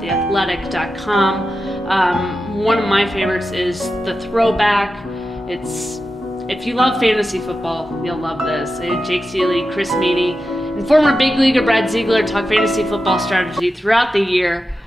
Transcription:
Already playing: E2 G#3 B3 D#4 G#5
0.09 E2 G5
0.63 B3 C#4
1.13 G3 B3 C#4 G5
1.65 B3 C#4
2.12 F2 G#5
2.66 B3 D4 F5
3.21 F#2 D#5
3.80 A#3 F#4 C#5
4.42 B1 D#5
5.04 B3 F#4
5.63 D#3 B3 F#4
6.21 B3 F#4
6.78 B1 F#5 D#6 F#6
7.37 B3 F#4
7.90 D#3 B3 F#4
8.40 B3 F#4 E5 E6
8.89 B1 D#5 D#6
9.39 C#4 E4 C#5 C#6
9.90 E3 C#4 E4 B4 G#5 B5
10.47 C#4 E4
11.03 A#1 F#5 C#6 F#6
11.57 C#4 E4
12.07 F#3 C#4 E4
12.57 C#4 E4 E5 E6
13.06 B1 D#5 B5 D#6

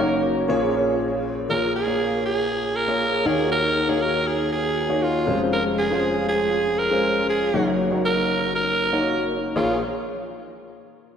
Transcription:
Already playing: F#1 F#2 A#4
0.00 A#3 C#4 D#4 F#4 C#5
0.48 A#1 A#2 A#3 C#4 F4 G#4 C#5
1.49 A#1 A#2 A#3 F4 G#4 A#4 C#5
1.76 G#4
1.86 A#3 F4 G#4 C#5
2.26 G#4
2.76 A#4
2.87 A#3 F4 G#4 C#5
3.25 D#2 D#3 A#3 D#4 F#4 G#4 C#5
3.52 A#4
3.88 A#3 D#4 F#4 G#4 C#5
4.02 A#4
4.27 G#4
4.52 G#4
4.88 A#3 D#4 F#4 C#5
5.02 F4
5.26 F1 F2 G#3 C#4 F4 C5
5.53 A#4
5.79 G#4
5.90 G#3 C#4 F4 C5
6.29 G#4
6.79 A#4
6.90 G#3 C#4 F4 C5
7.30 G#4
7.53 F#1 F#2 A#3 D#4 F#4 C#5
7.91 A#3 D#4 F#4 C#5
8.06 A#4
8.55 A#4
8.92 A#3 D#4 F#4 C#5
9.56 A#1 A#3 F4 G#4 C#5

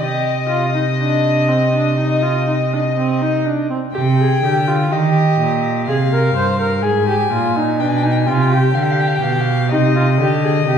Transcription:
0.01 C3 G4 D#5
0.49 F4
0.74 D#4
0.99 D4
1.48 C4
1.73 D4
1.98 D#4
2.22 F4
2.48 D#4
2.73 D4
2.97 C4
3.21 D#4
3.46 D4
3.70 C4
3.94 C3 G4 G5
4.19 G#4
4.42 D3 G4
4.68 F4
4.91 D#3 G4 D#5
5.40 A#2
5.87 C3 G#4 F5
6.13 A#4
6.35 G2 C5
6.60 A#4
6.83 G#2 G#4 G#5
7.09 G4
7.32 A#2 F4
7.57 D#4
7.80 B2 D4 G5
7.89 G#5
7.96 G5
8.03 D#4 G#5
8.11 G5
8.17 G#5
8.26 C3 F4 G5
8.34 G#5
8.42 G5
8.52 G4
8.74 D3 F5
8.82 G5
8.91 F5
9.01 G5
9.07 F5
9.15 G5
9.22 B2 F5
9.33 G5
9.41 F5
9.70 C3 D#4 D#5
9.96 F4
10.18 D3 G4
10.44 G#4
10.66 C3 G4

